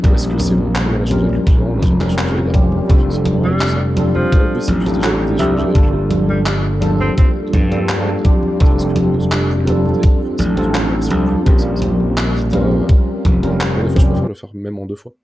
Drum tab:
HH |x-x-x-x-x-xxx-x-|x-x-x-x-x-xxx-x-|x-x-x-x-x-xxx-x-|x-x-x-x-x-xxx-x-|
CP |----x------xx---|----x-------x---|----x-------x---|----x-------x---|
CG |o-ooo-ooo-ooo-oo|o-ooo-ooo-ooo-oo|o-ooo-ooo-ooo-oo|o-ooo-ooo-ooo-oo|
BD |o-------o-o---o-|o-------o-------|o-------o-o---o-|o-------o-------|

HH |x-x-x-x-x-xxx-x-|
CP |----x-------x---|
CG |o-ooo-ooo-ooo-oo|
BD |o-------o-o---o-|